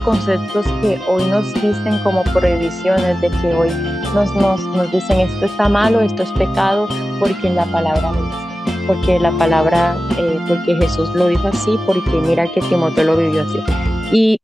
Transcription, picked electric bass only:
0.13 G#2
0.66 C3
1.19 C3
1.72 G#2
2.26 F2
2.96 F2
3.50 D2
4.04 C2
4.58 F3
5.10 G#2
5.84 G#2
6.35 C3
6.90 C3
7.44 F#2
7.96 F2
8.68 F2
9.21 D2
9.74 C2
10.28 F3
10.81 G#2
11.54 G#2
12.06 C3
12.61 C3
13.15 G#2
13.68 F2

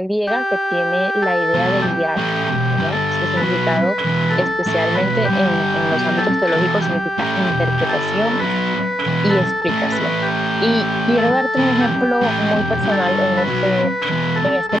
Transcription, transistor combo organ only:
0.27 G4
1.22 A4
1.82 G4
2.44 G4
2.93 A4
3.37 B4
4.30 A4
4.63 A4
4.95 B4
5.25 G4
6.18 A4
6.81 G4
7.44 G4
7.89 A4
8.40 B4
9.30 A4
9.62 A4
9.92 B4
10.22 G4
11.18 A4
11.81 G4
12.44 G4
12.91 A4
13.37 B4
14.36 A4
14.69 A4

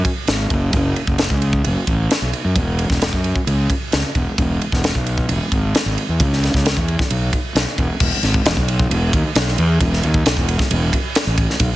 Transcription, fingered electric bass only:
0.27 G#1
0.50 F#1
0.73 F#1
1.08 F#1
1.30 C#2
1.65 F#1
1.88 A1
2.22 B1
2.45 F#2
2.56 E1
2.90 E1
3.13 F#2
3.47 C#2
3.93 C#2
4.15 E1
4.38 E1
4.72 E1
4.95 B1
5.29 E1
5.52 G#1
5.86 G#1
6.09 E2
6.20 C#2
6.54 C#2
6.77 E2
7.11 B1
7.55 B1
7.78 E1
8.00 E1
8.23 G#1
8.45 E1
8.57 B1
8.90 E1
9.13 D#2
9.35 B1
9.58 E2
9.81 E1
10.04 D#2
10.26 B1
10.37 E1
10.71 E1
11.27 A1
11.60 B1

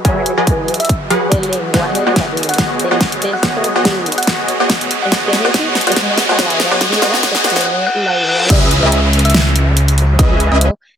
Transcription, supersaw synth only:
0.05 F#3 F#4 G#4 B4 E5
0.38 F#3 F#4 G#4 B4 D#5
1.10 F#3 F#4 G#4 B4 F#5
1.74 B3 F#4 G#4 C#5 D#5
2.07 B3 F#4 G#4 C#5 D#5
2.58 B3 F#4 G#4 C#5 D#5
2.91 B3 F#4 G#4 C#5 D#5
3.43 B3 F#4 G#4 C#5 D#5
3.76 B3 F#4 G#4 C#5 D#5
4.27 B3 F#4 G#4 C#5 D#5
4.60 B3 F#4 G#4 C#5 D#5
5.12 B3 F#4 G#4 C#5 D#5
5.45 B3 F#4 G#4 C#5 D#5
5.54 B3 G#4 C#5 D#5
5.87 B3 F#4 G#4 C#5 D#5
5.96 B3 F#4 G#4 C#5 D#5
6.29 B3 F#4 G#4 C#5 D#5
6.39 B3 F#4 G#4 C#5 D#5
6.71 B3 F#4 G#4 C#5 D#5
6.81 B3 F#4 G#4 C#5 D#5
7.02 B3 F#4 G#4 C#5 D#5
7.23 B3 F#4 G#4 C#5 D#5
7.44 B3 F#4 G#4 C#5 D#5
8.50 C#4 G#4 B4 D#5 E5
8.83 C#4 G#4 B4 D#5 E5
10.19 C#4 G#4 B4 D#5 E5
10.52 C#4 G#4 B4 D#5 E5

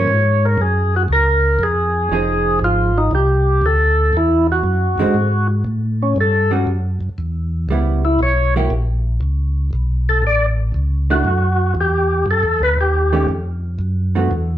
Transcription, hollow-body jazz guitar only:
2.12 F3 C4 D#4 G#4
4.99 D3 G#3 C4 F#4
6.51 G3 C#4 F#4
7.70 G3 B3 E4
8.56 F#3 A#3 E4 G4
11.10 A3 D4 E4
13.12 D#3 A3 C#4 G4
14.15 D3 A3 B3 F#4

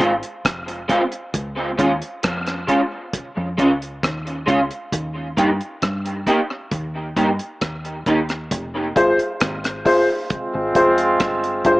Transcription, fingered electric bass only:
0.00 G#1
0.45 F1
1.34 C#2
1.79 D#2
2.25 F2
3.37 F2
3.59 C#2
4.04 D#2
4.48 C#2
4.93 D#2
5.38 G2
5.83 G2
6.72 D#2
7.17 G2
7.62 D#2
8.07 D#2
8.52 F1
8.96 G1
9.42 G#1
10.55 G#1
10.76 F1
11.21 G1
11.65 G1

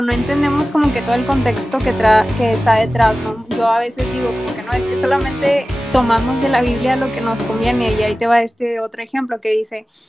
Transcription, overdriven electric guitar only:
0.11 E2 B2 E3
0.60 muted overdriven electric guitar stroke
0.84 B2 F#3 B3
1.32 G#2 D#3 G#3
1.56 muted overdriven electric guitar stroke
1.79 F#2 C#3 F#3
2.29 G#2 D#3 G#3
2.79 E2 B2
3.02 E2 B2 E3
3.99 B2 F#3 B3
4.48 muted overdriven electric guitar stroke
4.72 F#3 C#4 F#4
5.20 D#3 A#3 D#4
5.45 muted overdriven electric guitar stroke
5.69 C#3 G#3 C#4
6.18 D#3 A#3 D#4
6.66 C#3 G#3 C#4
7.63 B2 F#3 B3
7.88 E2 B2 E3 G#3 B3 E4

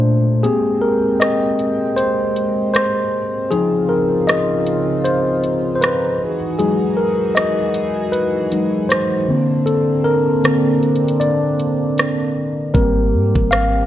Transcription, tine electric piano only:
Already playing: A#2 A3 D4 C5
0.43 A#3 C4 G4 G#4
0.82 A#4
1.20 D#5
1.97 C5
2.74 C5
3.51 F3 C4 D#4 G#4
3.89 A#4
4.27 D#5
5.05 C5
5.75 C5
5.81 B4
6.59 F#3 G#3 D#4 G#4
6.97 A#4
7.35 D#5
8.12 B4
8.52 F#3 G#3 D#4
8.89 C5
9.28 D3 A#3 C4
9.66 A4
10.04 A#4
10.44 D3 C4 A4
11.20 D5
12.74 G3 A#3 C4 A#4
13.51 F5

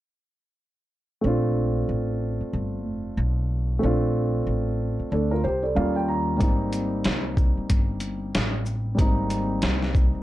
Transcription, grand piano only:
1.21 A3 C4 D4
1.27 F4
3.79 A3 C4
3.84 D4 F4
5.12 D4 A4
5.31 F4 A#4
5.44 G4 C5
5.63 A4 D5
5.75 G3 A#3 C#4 F4 F5
5.96 G5
6.08 A#5
6.37 G3 A#3
6.41 C4 D#4
8.95 G3 A#3
8.99 C4 D#4

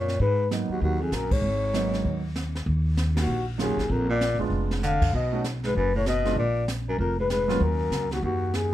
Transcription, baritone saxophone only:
Already playing: A#2
0.20 G#2
0.70 D#2
0.82 D#2
1.01 F2
1.14 F#2
1.32 G#2
3.16 D#2
3.60 D#2
3.89 F2
4.09 A#2
4.82 D3
5.14 B2
5.65 G#2
5.75 F#2
5.95 A2
6.07 B2
6.38 A#2
6.88 F#2
6.99 F2
7.19 G#2
7.31 G#2
7.62 F#2
8.11 D#2
8.22 D#2
8.54 D#2

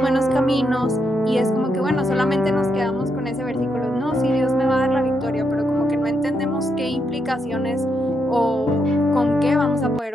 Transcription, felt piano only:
Already playing: E2
0.29 C3
0.82 E3
1.37 G3
1.90 D2
2.45 B2
3.00 D3
3.55 B2
4.11 C2
4.67 G2
5.21 C3
5.77 E3
6.34 G3
6.92 E3
7.50 G2
8.08 E3
8.67 G1 G2
9.26 D3
9.83 A3

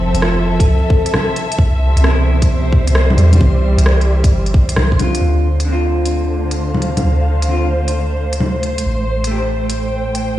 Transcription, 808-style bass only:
Already playing: F1
0.14 F1
0.67 C2
1.58 C2
1.96 C2
2.87 C2
3.17 E2
3.41 C2
3.78 C2
4.31 G1
4.54 C2
5.21 D2
7.04 D2
8.86 A1

